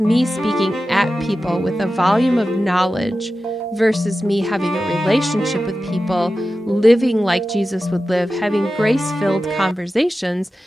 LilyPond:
<<
  \new Staff \with { instrumentName = "Balafon" } { \time 12/8 \key f \mixolydian \tempo 4. = 124 << { r4 g'8 a'4 c''4 ees'4 bes'8 bes'4~ | bes'8 r8 g'8 a'4 c''4 bes'4 f''8 f''4~ | f''8 r8 g'8 a'4 c''4 ees4 bes'8 bes'4~ | bes'8 r8 g'8 a'4 c''4 bes'4 f''8 f''4~ |
f''8 r8 g'8 a'4 c''4 ees4 bes'8 bes'4 | } \\ { f4 r8 f'4 r8 ees4 r8 ees'4 r8 | f4 r8 f'4 r8 bes4 r8 bes'4 r8 | f4 r8 f'4 r8 ees4 r8 ees'4 r8 | f4 r8 f'4 r8 bes4 r8 bes'4 r8 |
f4 r8 f'4 r8 ees4 r8 ees'4 r8 | } >> }
  \new Staff \with { instrumentName = "Cello" } { \time 12/8 \key f \mixolydian a8 c'8 d'4 c'8 bes4. g4 a8 bes8 | c'4. r1 r8 | r2 d'8 ees'4 d'4 c'8 bes8 g8 | a2 r1 |
r2 d'8 ees'4 d'4 c'8 ees'4 | }
>>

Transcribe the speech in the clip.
me speaking at people with a volume of knowledge versus me having a relationship with people, living like Jesus would live, having grace filled conversations,